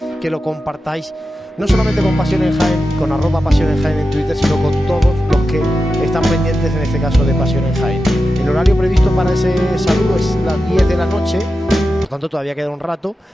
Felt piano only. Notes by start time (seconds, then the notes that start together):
Already playing: B3 D#4 F#4 D#5
1.60 G4
1.69 D#3 F#3 B3 F#4
1.99 D#3 D#4
2.60 D#3 D#4
3.49 D3 G3 B3 D4
4.41 D3 G3 B3
5.30 E3 F#3 A3 C4 F#4
5.61 E3 E4
6.21 E3 E4
6.85 E3 A3 C4
7.12 B2 E3 G3 B3
8.06 D#3 F#3 B3
8.96 D#3 F#3 B3 D#4
9.26 F#3 F#4
9.57 G3 G4
9.88 D#3 F#3 A3 B3 A4
10.69 A4
10.77 G3 B3 E4 G4
11.68 G3 G4